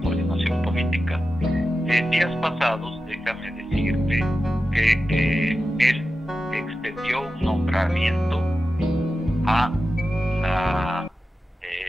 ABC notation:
X:1
M:4/4
L:1/16
Q:1/4=65
K:C#m
V:1 name="FM electric piano" clef=bass
[F,G,B,C]6 [E,G,B,D]8- [E,G,B,D]2 | [E,G,A,C]6 [D,G,A,C]8- [D,G,A,C]2 | [F,G,B,C]6 [E,G,B,D]8- [E,G,B,D]2 |]
V:2 name="Tenor saxophone" clef=bass
z2 B,, B,, z4 B,,3 z4 z | z2 F, F, z6 z F,2 z B, B, | z2 F,3 z6 F,4 z |]
V:3 name="Fretless electric bass" clef=bass
E,,6 C,,2 z8 | F,,,6 B,,,2 z8 | E,,6 C,,2 G,,,2 G,,,4 C,,2 |]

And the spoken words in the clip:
Coordinación Política. En días pasados, déjame decirte que él extendió un nombramiento a la